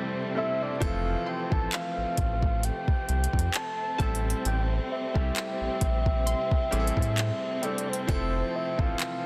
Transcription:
Already playing: string section C3 E3 G3 A3 C4, grand piano G3 A3 C4 E4 A4
0.35 grand piano G3 A3 C4 E4 A4, soft synth lead E5
0.62 soft synth lead D5
0.80 analog synth bass F1, grand piano E3 F3 A3 C4 A4, string section C4, soft synth lead F5, kick, closed hi-hat
1.26 soft synth lead G5, synth pluck C6
1.50 analog synth bass A1, grand piano E3 F3 A3 C4 A4, soft synth lead A5, kick
1.72 soft synth lead F5, clap, closed hi-hat
1.97 analog synth bass A1
2.17 analog synth bass A1, kick, closed hi-hat
2.42 kick
2.63 soft synth lead G5, closed hi-hat
2.88 kick
3.09 analog synth bass C2, closed hi-hat
3.24 closed hi-hat
3.33 analog synth bass F2, kick
3.39 closed hi-hat
3.54 soft synth lead A5, clap, closed hi-hat
3.98 analog synth bass A1, string section C3 G3, grand piano G3 A3 C4 E4 A4, synth pluck A5, kick, closed hi-hat
4.15 closed hi-hat
4.30 closed hi-hat
4.45 analog synth bass A1, soft synth lead G5, closed hi-hat
4.92 soft synth lead E5
5.14 analog synth bass C2, grand piano G3 A3 C4 E4 G4, kick
5.36 clap, closed hi-hat
5.61 analog synth bass A#1
5.81 analog synth bass A#1, kick, closed hi-hat
6.06 kick
6.26 synth pluck C6, closed hi-hat
6.51 kick
6.71 analog synth bass A1, grand piano G3 A3 C4 E4 G#4, synth pluck D6, closed hi-hat
6.80 grand piano A4
6.87 closed hi-hat
6.97 analog synth bass A2, kick
7.02 closed hi-hat
7.18 clap, closed hi-hat
7.62 grand piano G3 A3 C4 E4 A4, soft synth lead D5, closed hi-hat
7.78 closed hi-hat
7.89 soft synth lead C5
7.93 closed hi-hat
8.07 analog synth bass F1, grand piano F3 A3 C4 E4 A4, string section A4, kick, closed hi-hat
8.56 soft synth lead E5
8.77 analog synth bass A1, grand piano E3 F3 A3 C4 A4, soft synth lead F5, kick
8.99 clap, closed hi-hat

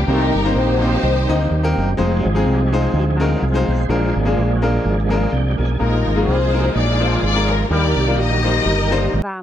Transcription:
0.06 fingered electric bass C2, grand piano C3 A#3 C4 D#4 G4 C5, tonewheel organ D3 G3 A#3 C4 G4, string section D#4 G4 A#4
0.13 tonewheel organ D#3
0.34 fingered electric bass G1
0.44 grand piano A#3 C4 D#4 G4 C5
0.55 fingered electric bass A#1, string section D#4 G4 C5
0.81 grand piano A#3 C4 D#4 G4 C5
1.03 fingered electric bass C2
1.29 fingered electric bass D2, grand piano A#3 C4 D#4 G4 D#5
1.51 fingered electric bass D#2
1.63 grand piano A#3 C4 D#4 G4 A#4
1.77 fingered electric bass F#1
1.97 fingered electric bass F1, tonewheel organ F3 G#3 C4 D#4 G#4, grand piano G#3 C4 D#4 F4 C5
2.25 fingered electric bass G#1
2.35 grand piano G#3 C4 D#4 F4 G#4
2.46 fingered electric bass C2
2.72 grand piano G#3 C4 D#4 F4 C5
2.94 fingered electric bass D2
3.20 grand piano G#3 C4 D#4 F4 A#4, tonewheel organ D4 F4
3.42 fingered electric bass C2, tonewheel organ F4 G#4
3.54 grand piano G#3 C4 D#4 F4 C5
3.68 fingered electric bass B1, tonewheel organ G#4 C5
3.89 fingered electric bass A#1, grand piano A#2 G#3 A#3 D4 F4 A#4, tonewheel organ F3 G#3 A#3 D4 G#4
4.16 fingered electric bass G#1
4.25 grand piano G#3 A#3 D4 F4 G#4
4.38 fingered electric bass A#1
4.62 grand piano G#3 A#3 D4 F4 A#4
4.85 fingered electric bass G#1
5.10 grand piano G#3 A#3 D4 F4 A#4
5.31 fingered electric bass C2, grand piano D5, tonewheel organ G5
5.58 fingered electric bass B1, grand piano A#4, tonewheel organ G#5
5.79 fingered electric bass A#1, grand piano A#2 G#3 A#3 D#4 F4 A#4, tonewheel organ F3 G#3 A#3 D#4 G#4, string section D#4 F4 A#4
6.06 fingered electric bass G#1
6.16 grand piano G#3 A#3 D#4 F4 G#4
6.27 fingered electric bass C2, string section D#4 G#4 C5
6.53 grand piano G#3 A#3 D#4 F4 A#4
6.75 fingered electric bass A#1, string section F4 G#4 D5
7.00 grand piano G#3 A#3 D#4 F4 C5
7.23 fingered electric bass G#1, string section D5
7.35 grand piano G#3 A#3 D#4 F4 A#4
7.49 string section A#4
7.70 fingered electric bass D#2, tonewheel organ D#3 G3 A#3 D#4 G4, grand piano D#3 G3 A#3 D4 D#4 A#4, string section G4 A#4 D5
7.96 fingered electric bass C2
8.07 grand piano G3 A#3 D4 D#4 F4
8.18 fingered electric bass A#1, string section G4 A#4 D#5
8.43 grand piano G3 A#3 D#4 C5
8.66 fingered electric bass G1
8.91 grand piano G3 A#3 D4 D#4 C5
9.14 fingered electric bass G#1

